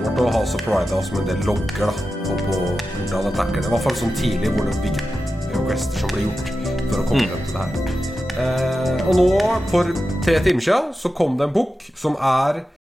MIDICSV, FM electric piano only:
0, 0, Header, 1, 2, 480
1, 0, Start_track
1, 0, Tempo, 550459
1, 996, Time_signature, 4, 2, 24, 8
1, 9155, End_track
2, 0, Start_track
2, 0, Title_t, "FM electric piano"
2, 0, Program_c, 0, 5
2, 0, Control_c, 0, 64, 127
2, 0, Note_on_c, 0, 57, 87
2, 0, Note_on_c, 0, 60, 83
2, 0, Note_on_c, 0, 64, 83
2, 0, Note_on_c, 0, 65, 81
2, 0, Note_on_c, 0, 72, 99
2, 23, Note_off_c, 0, 57, 0
2, 23, Note_on_c, 0, 57, 76
2, 30, Note_off_c, 0, 60, 0
2, 30, Note_on_c, 0, 60, 71
2, 39, Note_off_c, 0, 64, 0
2, 39, Note_on_c, 0, 64, 75
2, 45, Note_off_c, 0, 65, 0
2, 45, Note_on_c, 0, 65, 72
2, 53, Note_on_c, 0, 74, 89
2, 736, Note_off_c, 0, 57, 0
2, 739, Note_off_c, 0, 60, 0
2, 744, Note_off_c, 0, 64, 0
2, 747, Note_off_c, 0, 65, 0
2, 751, Note_off_c, 0, 74, 0
2, 768, Control_c, 0, 64, 0
2, 774, Note_off_c, 0, 72, 0
2, 922, Control_c, 0, 64, 127
2, 979, Note_on_c, 0, 55, 89
2, 986, Note_on_c, 0, 59, 80
2, 994, Note_on_c, 0, 62, 76
2, 1000, Note_on_c, 0, 65, 87
2, 1009, Note_on_c, 0, 71, 99
2, 1920, Note_off_c, 0, 55, 0
2, 1923, Note_off_c, 0, 59, 0
2, 1927, Note_off_c, 0, 62, 0
2, 1930, Note_off_c, 0, 65, 0
2, 1935, Note_off_c, 0, 71, 0
2, 1942, Note_on_c, 0, 55, 83
2, 1950, Note_on_c, 0, 59, 75
2, 1956, Note_on_c, 0, 62, 73
2, 1964, Note_on_c, 0, 65, 70
2, 1971, Note_on_c, 0, 74, 87
2, 2882, Note_off_c, 0, 55, 0
2, 2885, Note_off_c, 0, 59, 0
2, 2888, Note_off_c, 0, 62, 0
2, 2892, Note_off_c, 0, 65, 0
2, 2896, Note_off_c, 0, 74, 0
2, 2903, Note_on_c, 0, 55, 87
2, 2910, Note_on_c, 0, 62, 80
2, 2918, Note_on_c, 0, 64, 83
2, 2924, Note_on_c, 0, 65, 78
2, 2926, Control_c, 0, 64, 0
2, 2933, Note_on_c, 0, 72, 104
2, 3077, Control_c, 0, 64, 127
2, 3842, Note_off_c, 0, 55, 0
2, 3845, Note_off_c, 0, 62, 0
2, 3849, Note_off_c, 0, 64, 0
2, 3852, Note_off_c, 0, 65, 0
2, 3857, Note_off_c, 0, 72, 0
2, 3860, Note_on_c, 0, 55, 81
2, 3868, Note_on_c, 0, 62, 70
2, 3874, Note_on_c, 0, 64, 72
2, 3884, Note_on_c, 0, 65, 73
2, 3890, Note_on_c, 0, 74, 93
2, 4800, Note_off_c, 0, 55, 0
2, 4804, Note_off_c, 0, 62, 0
2, 4807, Note_off_c, 0, 64, 0
2, 4812, Note_off_c, 0, 65, 0
2, 4815, Note_off_c, 0, 74, 0
2, 4820, Note_on_c, 0, 71, 90
2, 4826, Note_on_c, 0, 60, 83
2, 4834, Note_on_c, 0, 64, 80
2, 4841, Note_on_c, 0, 67, 83
2, 4849, Control_c, 0, 64, 0
2, 4850, Note_on_c, 0, 72, 96
2, 4985, Control_c, 0, 64, 127
2, 5760, Note_off_c, 0, 71, 0
2, 5763, Note_off_c, 0, 60, 0
2, 5767, Note_off_c, 0, 64, 0
2, 5771, Note_off_c, 0, 67, 0
2, 5775, Note_off_c, 0, 72, 0
2, 5777, Note_on_c, 0, 59, 76
2, 5784, Note_on_c, 0, 60, 73
2, 5791, Note_on_c, 0, 64, 78
2, 5798, Note_on_c, 0, 67, 68
2, 5805, Note_on_c, 0, 74, 93
2, 6719, Note_off_c, 0, 59, 0
2, 6722, Note_off_c, 0, 60, 0
2, 6726, Note_off_c, 0, 64, 0
2, 6729, Note_off_c, 0, 67, 0
2, 6733, Note_off_c, 0, 74, 0
2, 6742, Note_on_c, 0, 57, 93
2, 6750, Note_on_c, 0, 60, 84
2, 6757, Note_on_c, 0, 64, 84
2, 6763, Note_on_c, 0, 65, 84
2, 6769, Control_c, 0, 64, 0
2, 6772, Note_on_c, 0, 72, 101
2, 6921, Control_c, 0, 64, 127
2, 7681, Note_off_c, 0, 57, 0
2, 7685, Note_off_c, 0, 60, 0
2, 7689, Note_off_c, 0, 64, 0
2, 7692, Note_off_c, 0, 65, 0
2, 7696, Note_off_c, 0, 72, 0
2, 7703, Note_on_c, 0, 57, 80
2, 7711, Note_on_c, 0, 60, 70
2, 7719, Note_on_c, 0, 64, 73
2, 7726, Note_on_c, 0, 65, 68
2, 7732, Note_on_c, 0, 74, 88
2, 8416, Note_off_c, 0, 57, 0
2, 8420, Note_off_c, 0, 60, 0
2, 8424, Note_off_c, 0, 64, 0
2, 8427, Note_off_c, 0, 65, 0
2, 8430, Note_off_c, 0, 74, 0
2, 8447, Control_c, 0, 64, 0
2, 8621, Control_c, 0, 64, 127
2, 8660, Note_on_c, 0, 55, 87
2, 8667, Note_on_c, 0, 59, 77
2, 8675, Note_on_c, 0, 62, 83
2, 8683, Note_on_c, 0, 65, 83
2, 8690, Note_on_c, 0, 71, 99
2, 9155, Note_off_c, 0, 55, 0
2, 9155, Note_off_c, 0, 59, 0
2, 9155, Note_off_c, 0, 62, 0
2, 9155, Note_off_c, 0, 65, 0
2, 9155, Note_off_c, 0, 71, 0
2, 9155, End_track
0, 0, End_of_file